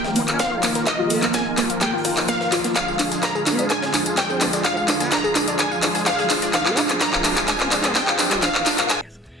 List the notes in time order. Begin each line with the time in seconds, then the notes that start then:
Already playing: D#3 F3 A#3 F4 A#4 G5
0.04 D#5, snare
0.16 A#3, open hi-hat, shaker
0.28 F5, clap, closed hi-hat
0.39 A#3 F5, kick, snare, closed hi-hat, shaker
0.52 F4
0.63 A#3, clap, open hi-hat, shaker
0.75 A#4, snare, closed hi-hat
0.87 A#3 D#5, kick, clap, closed hi-hat, shaker
0.99 F4
1.10 A#3, open hi-hat, shaker
1.22 A#3, snare, clap, closed hi-hat
1.34 A#3 G#5, kick, snare, closed hi-hat, shaker
1.46 D#5
1.58 A#3, clap, open hi-hat, shaker
1.70 F5, closed hi-hat
1.81 A#3 G5, kick, clap, closed hi-hat, shaker
1.93 F4
2.05 F4, kick, open hi-hat, shaker
2.17 D#4, snare, clap, open hi-hat
2.28 A#3 F5, kick, snare, closed hi-hat, shaker
2.41 A#4, snare
2.52 F4, clap, open hi-hat
2.64 A#3, snare, closed hi-hat
2.76 D3 G#3 D4 G#4 F5, kick, clap, closed hi-hat, tambourine, shaker
2.88 F5, tambourine
2.99 D4, clap, open hi-hat, tambourine, shaker
3.12 G#5, snare, closed hi-hat, tambourine
3.23 D4 A#5, kick, snare, clap, closed hi-hat, tambourine, shaker
3.35 G#4, tambourine
3.47 D4, clap, open hi-hat, tambourine, shaker
3.59 D5, closed hi-hat, tambourine
3.70 D4 G#5, kick, clap, closed hi-hat, tambourine, shaker
3.82 F5, snare, tambourine
3.94 D4, clap, open hi-hat, tambourine, shaker
4.06 G#5, closed hi-hat, tambourine
4.17 D4 G5, kick, snare, clap, closed hi-hat, tambourine, shaker
4.30 G#4, tambourine
4.41 D4, clap, open hi-hat, tambourine, shaker
4.53 D5, snare, closed hi-hat, tambourine
4.65 D4 F5, kick, clap, closed hi-hat, tambourine, shaker
4.77 F5, tambourine
4.88 D4, clap, open hi-hat, tambourine, shaker
5.00 G#5, snare, closed hi-hat, tambourine
5.12 D4 A#5, kick, snare, clap, closed hi-hat, tambourine, shaker
5.24 G#4, tambourine
5.35 D4, clap, open hi-hat, tambourine, shaker
5.48 D5, closed hi-hat, tambourine
5.59 D4 G#5, kick, clap, closed hi-hat, tambourine, shaker
5.71 F5, tambourine
5.83 D4, kick, clap, open hi-hat, tambourine, shaker
5.95 G#5, snare, open hi-hat, tambourine
6.06 D4 F5, kick, snare, clap, closed hi-hat, tambourine, shaker
6.19 G#4, snare, tambourine
6.30 D4, clap, open hi-hat, tambourine
6.42 D5, snare, closed hi-hat, tambourine
6.54 C3 F3 G#3 D4 F4 F5, kick, clap, closed hi-hat, tambourine, shaker
6.66 F5, clap, tambourine
6.77 D4, clap, open hi-hat, tambourine, shaker
6.89 G#5, snare, clap, closed hi-hat, tambourine
7.01 D4 A#5, kick, snare, clap, closed hi-hat, tambourine, shaker
7.13 F5, clap, tambourine
7.24 D4, clap, open hi-hat, tambourine, shaker
7.37 G#5, clap, closed hi-hat, tambourine
7.48 D4 G#5, kick, clap, closed hi-hat, tambourine, shaker
7.60 F5, snare, clap, tambourine
7.72 D4, clap, open hi-hat, tambourine, shaker
7.84 G#5, clap, closed hi-hat, tambourine
7.95 D4 G5, kick, snare, clap, closed hi-hat, tambourine, shaker
8.08 F5, clap, tambourine
8.19 D4, clap, open hi-hat, tambourine, shaker
8.31 G#5, snare, clap, closed hi-hat, tambourine
8.43 D4 A#4 F5, kick, clap, closed hi-hat, tambourine, shaker
8.55 F5, clap, tambourine
8.66 D4, clap, open hi-hat, tambourine, shaker
8.78 F5, snare, clap, closed hi-hat, tambourine
8.90 D4 G#5, kick, snare, clap, closed hi-hat, tambourine, shaker